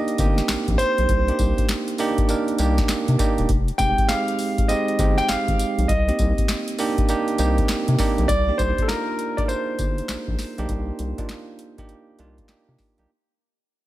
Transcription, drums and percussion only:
0.08 closed hi-hat soft
0.18 kick loud
0.18 closed hi-hat medium
0.18 tambourine medium
0.38 snare medium
0.38 closed hi-hat medium
0.49 snare loud
0.49 clap loud
0.49 closed hi-hat medium
0.49 tambourine loud
0.68 kick loud
0.68 closed hi-hat medium
0.79 closed hi-hat medium
0.79 tambourine medium
0.98 closed hi-hat soft
1.09 kick loud
1.09 closed hi-hat medium
1.28 closed hi-hat medium
1.39 kick medium
1.39 closed hi-hat medium
1.39 tambourine medium
1.58 kick loud
1.58 closed hi-hat medium
1.69 snare loud
1.69 clap loud
1.69 closed hi-hat medium
1.69 tambourine loud
1.88 closed hi-hat medium
1.98 open hi-hat medium
1.98 tambourine medium
2.18 kick loud
2.18 closed hi-hat medium
2.29 closed hi-hat medium
2.29 tambourine medium
2.48 closed hi-hat soft
2.58 closed hi-hat medium
2.58 tambourine medium
2.78 kick medium
2.78 snare medium
2.78 closed hi-hat medium
2.89 snare loud
2.89 clap loud
2.89 closed hi-hat medium
2.89 tambourine loud
3.08 closed hi-hat medium
3.19 kick loud
3.19 closed hi-hat medium
3.19 tambourine medium
3.38 closed hi-hat medium
3.49 kick loud
3.49 closed hi-hat medium
3.68 closed hi-hat medium
3.79 kick medium
3.79 closed hi-hat medium
3.79 tambourine medium
3.98 kick loud
3.98 closed hi-hat medium
4.09 snare loud
4.09 clap loud
4.09 closed hi-hat medium
4.09 tambourine loud
4.28 closed hi-hat medium
4.39 open hi-hat medium
4.39 tambourine medium
4.58 kick loud
4.58 closed hi-hat medium
4.69 closed hi-hat medium
4.69 tambourine medium
4.88 closed hi-hat soft
4.99 kick loud
4.99 closed hi-hat medium
4.99 tambourine medium
5.18 snare medium
5.18 closed hi-hat medium
5.29 snare loud
5.29 clap loud
5.29 closed hi-hat medium
5.29 tambourine loud
5.48 kick loud
5.48 closed hi-hat medium
5.59 closed hi-hat medium
5.59 tambourine medium
5.79 closed hi-hat medium
5.89 kick loud
5.89 closed hi-hat medium
6.09 closed hi-hat medium
6.19 kick medium
6.19 closed hi-hat medium
6.19 tambourine medium
6.38 kick loud
6.38 closed hi-hat medium
6.49 snare loud
6.49 clap loud
6.49 closed hi-hat medium
6.49 tambourine loud
6.68 closed hi-hat medium
6.79 open hi-hat medium
6.79 tambourine medium
6.98 kick loud
6.98 closed hi-hat medium
7.08 closed hi-hat medium
7.08 tambourine medium
7.28 closed hi-hat soft
7.38 closed hi-hat medium
7.38 tambourine medium
7.58 kick loud
7.58 closed hi-hat medium
7.69 snare loud
7.69 clap loud
7.69 closed hi-hat medium
7.69 tambourine loud
7.88 closed hi-hat medium
7.99 kick medium
7.99 snare medium
7.99 open hi-hat medium
7.99 tambourine medium
8.18 closed hi-hat medium
8.29 kick loud
8.29 closed hi-hat medium
8.29 tambourine medium
8.59 kick medium
8.59 closed hi-hat medium
8.59 tambourine medium
8.78 kick loud
8.78 closed hi-hat medium
8.89 snare loud
8.89 clap loud
8.89 closed hi-hat medium
8.89 tambourine loud
9.19 closed hi-hat medium
9.38 kick loud
9.38 closed hi-hat medium
9.49 closed hi-hat medium
9.49 tambourine medium
9.79 kick loud
9.79 closed hi-hat medium
9.79 tambourine medium
9.98 closed hi-hat medium
10.09 snare loud
10.09 clap loud
10.09 closed hi-hat medium
10.09 tambourine loud
10.28 kick loud
10.39 snare medium
10.39 open hi-hat medium
10.39 tambourine medium
10.58 closed hi-hat soft
10.69 kick loud
10.69 closed hi-hat medium
10.99 closed hi-hat medium
11.18 kick medium
11.18 closed hi-hat medium
11.29 snare loud
11.29 clap medium
11.29 closed hi-hat medium
11.59 closed hi-hat medium
11.78 kick loud
11.78 closed hi-hat medium
11.89 closed hi-hat medium
12.19 closed hi-hat medium
12.38 kick medium
12.38 closed hi-hat medium
12.49 snare loud
12.49 clap loud
12.49 closed hi-hat medium
12.78 kick medium
12.78 snare medium
12.78 open hi-hat medium
12.98 closed hi-hat medium

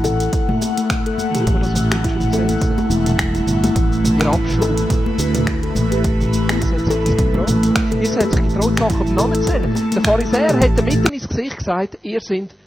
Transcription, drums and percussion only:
0.04 mid tom medium
0.04 high bongo medium
0.04 shaker medium
0.20 closed hi-hat soft
0.20 shaker soft
0.33 kick loud
0.33 closed hi-hat medium
0.33 shaker soft
0.49 mid tom medium
0.49 high conga medium
0.62 high bongo soft
0.62 shaker medium
0.78 closed hi-hat soft
0.78 shaker soft
0.90 finger snap medium
0.90 kick loud
0.90 closed hi-hat soft
0.90 mid tom medium
0.90 high bongo soft
0.90 shaker soft
1.06 closed hi-hat soft
1.18 high conga medium
1.18 shaker medium
1.35 closed hi-hat soft
1.35 mid tom medium
1.35 shaker soft
1.47 kick loud
1.47 closed hi-hat medium
1.47 shaker soft
1.63 shaker soft
1.75 mid tom medium
1.75 shaker medium
1.92 finger snap medium
1.92 closed hi-hat soft
1.92 high bongo medium
1.92 shaker soft
2.04 kick loud
2.04 closed hi-hat medium
2.04 shaker soft
2.20 mid tom medium
2.20 shaker soft
2.33 high bongo medium
2.33 shaker medium
2.48 closed hi-hat soft
2.48 high conga medium
2.48 shaker soft
2.61 kick loud
2.61 closed hi-hat soft
2.61 mid tom medium
2.61 shaker soft
2.78 high bongo soft
2.78 high conga medium
2.78 shaker soft
2.91 shaker medium
3.06 closed hi-hat soft
3.06 mid tom medium
3.06 shaker soft
3.19 finger snap medium
3.19 kick loud
3.19 closed hi-hat medium
3.19 shaker soft
3.35 closed hi-hat soft
3.35 high bongo soft
3.35 shaker soft
3.47 mid tom medium
3.47 shaker medium
3.64 closed hi-hat soft
3.64 high bongo medium
3.64 high conga medium
3.64 shaker soft
3.76 kick loud
3.76 closed hi-hat medium
3.76 shaker soft
3.92 shaker soft
4.05 mid tom medium
4.05 shaker medium
4.20 finger snap medium
4.20 closed hi-hat soft
4.20 high bongo medium
4.20 shaker soft
4.33 kick loud
4.33 closed hi-hat medium
4.33 shaker soft
4.49 mid tom medium
4.49 shaker soft
4.62 high bongo medium
4.62 shaker medium
4.78 closed hi-hat soft
4.78 shaker soft
4.90 kick loud
4.90 closed hi-hat medium
4.90 mid tom medium
4.90 shaker soft
5.06 high conga medium
5.19 high bongo soft
5.19 shaker medium
5.35 closed hi-hat soft
5.35 mid tom medium
5.35 shaker soft
5.47 finger snap medium
5.47 kick loud
5.47 closed hi-hat medium
5.47 high bongo soft
5.47 shaker soft
5.63 closed hi-hat soft
5.75 mid tom medium
5.75 high conga medium
5.75 shaker medium
5.92 closed hi-hat soft
5.92 shaker soft
6.04 kick loud
6.04 closed hi-hat medium
6.04 shaker soft
6.21 mid tom medium
6.21 shaker soft
6.33 shaker medium
6.49 finger snap medium
6.49 closed hi-hat soft
6.49 high bongo medium
6.49 shaker soft
6.61 kick loud
6.61 closed hi-hat medium
6.61 mid tom medium
6.61 shaker soft
6.78 shaker soft
6.90 high bongo medium
6.90 shaker medium
7.06 closed hi-hat soft
7.06 mid tom medium
7.06 shaker soft
7.19 kick loud
7.19 closed hi-hat medium
7.19 shaker soft
7.34 high bongo soft
7.34 high conga medium
7.47 mid tom medium
7.47 shaker medium
7.63 closed hi-hat soft
7.63 shaker soft
7.76 finger snap medium
7.76 kick loud
7.76 closed hi-hat medium
7.76 shaker soft
7.91 closed hi-hat soft
7.91 mid tom medium
7.91 high bongo soft
8.05 shaker medium
8.20 closed hi-hat soft
8.20 high bongo medium
8.20 high conga medium
8.20 shaker soft
8.33 kick loud
8.33 closed hi-hat medium
8.33 mid tom medium
8.33 shaker soft
8.49 shaker soft
8.62 shaker medium
8.77 finger snap medium
8.77 closed hi-hat medium
8.77 mid tom medium
8.77 high bongo medium
8.77 shaker soft
8.90 kick loud
8.90 closed hi-hat medium
8.90 shaker soft
9.06 shaker soft
9.18 mid tom medium
9.18 high bongo medium
9.18 shaker medium
9.35 closed hi-hat soft
9.35 shaker soft
9.47 kick loud
9.47 closed hi-hat medium
9.47 shaker soft
9.63 mid tom medium
9.63 high conga medium
9.75 high bongo medium
9.75 shaker medium
9.92 closed hi-hat soft
9.92 shaker soft
10.04 finger snap medium
10.04 kick loud
10.04 closed hi-hat medium
10.04 mid tom medium
10.04 high bongo soft
10.04 shaker soft
10.21 closed hi-hat soft
10.33 high conga medium
10.33 shaker medium
10.49 closed hi-hat soft
10.49 mid tom medium
10.49 shaker soft
10.61 kick loud
10.61 closed hi-hat medium
10.61 shaker soft
10.78 closed hi-hat soft
10.78 shaker soft
10.90 mid tom medium
10.90 high conga soft
10.90 shaker medium
11.06 finger snap medium
11.06 closed hi-hat soft
11.06 high bongo medium

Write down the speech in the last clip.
Wie würde man das auf Deutsch übersetzen? Ihr Abschaum. Jesus hat sich das getraut. Jesus hat sich getraut, Sachen beim Namen zu nennen. Der Pharisäer hat mitten ins Gesicht gesagt, ihr seid